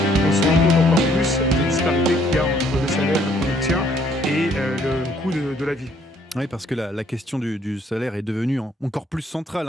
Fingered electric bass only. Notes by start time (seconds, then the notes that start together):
Already playing: G2
0.44 E2
0.98 C2
1.52 E2
1.80 F2
2.33 C2
2.61 C2
2.89 G2
3.42 C2
3.69 C2
4.25 G2
4.79 E2
5.33 C2
5.87 E2
6.15 F2
6.69 C2
6.97 F2
7.24 A#2